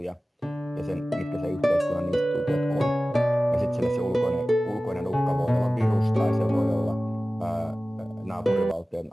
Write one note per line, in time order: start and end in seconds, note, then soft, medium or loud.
0.42 2.46 D3 medium
1.12 1.63 E5 medium
1.64 1.80 D5 medium
1.80 2.80 C#5 medium
2.13 3.14 B4 medium
2.47 2.81 D3 medium
2.80 3.14 C#3 medium
2.80 3.14 C#5 medium
3.14 5.12 B2 medium
3.14 3.81 D5 medium
3.82 4.13 B4 medium
4.15 4.48 B4 medium
4.49 5.81 A4 medium
5.13 5.47 C#3 medium
5.48 5.80 B2 medium
5.80 8.47 A2 medium
6.14 6.48 C#4 medium
6.14 8.44 G4 medium
6.14 8.44 C#5 medium
6.49 8.44 C#4 medium
8.46 8.71 G3 medium
8.46 8.71 B4 medium